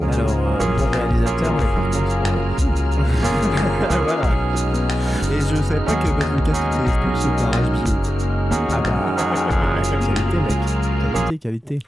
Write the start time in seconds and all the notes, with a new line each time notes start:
Already playing: C#2 F#3 A#3 C#4 F4 G#4 A#4 F6
0.12 shaker
0.28 shaker
0.59 A#1 A#3 C#4 F4 G#4, low conga, shaker
0.78 kick, shaker
0.93 finger snap, shaker
1.11 kick
1.25 A#3 C#4 F4 G#4, shaker
1.44 high conga, shaker
1.57 F#1 A#3 C#4 F4 G#4, kick, shaker
1.76 low conga
1.92 shaker
2.10 shaker
2.25 finger snap, shaker
2.58 C#2, kick, shaker
2.76 shaker
2.91 shaker
3.23 F#1 A#3 C#4 F4 G#4, high conga, shaker
3.42 shaker
3.57 finger snap, shaker
3.89 C#2 A#3 C#4 F4 G#4, shaker
4.08 shaker
4.21 B1 G#3 B3 C#4 D#4 F#4 G#4, kick, shaker
4.57 shaker
4.74 high conga, shaker
4.90 finger snap, shaker
5.22 F#1, shaker
5.40 shaker
5.55 shaker
5.87 D#2 C#4 D#4 F#4 G#4, low conga, shaker
6.05 kick, shaker
6.21 finger snap, shaker
6.38 kick
6.53 C#4 D#4 F#4 G#4, shaker
6.71 high conga, shaker
6.85 B1 A#3 C#4 D#4 F#4 G#4, kick, shaker
7.04 low conga
7.20 shaker
7.38 shaker
7.53 finger snap, shaker
7.86 F#1, kick, shaker
8.04 shaker
8.19 shaker
8.51 D#2 C#4 D#4 F#4 G#4, high conga, shaker
8.69 D#2, shaker
8.85 B1, finger snap, shaker
9.16 C#4 D#4 F#4 G#4, shaker
9.36 shaker
9.48 F#1 F#3 A#3 C#4 F4 G#4 A#4, kick, shaker
9.84 shaker
10.00 high conga, shaker
10.16 finger snap, shaker
10.49 C#2, shaker
10.67 shaker
10.83 shaker
11.14 A#1 A#3 C#4 F4 G#4, low conga, shaker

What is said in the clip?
oui. Alors, euh, bon réalisateur, mais par contre, euh, ouh. voilà. quoi. Et je savais pas que Basincast était sponsor par HBO quoi. Ah bah qualité mec. Qualité, qualité.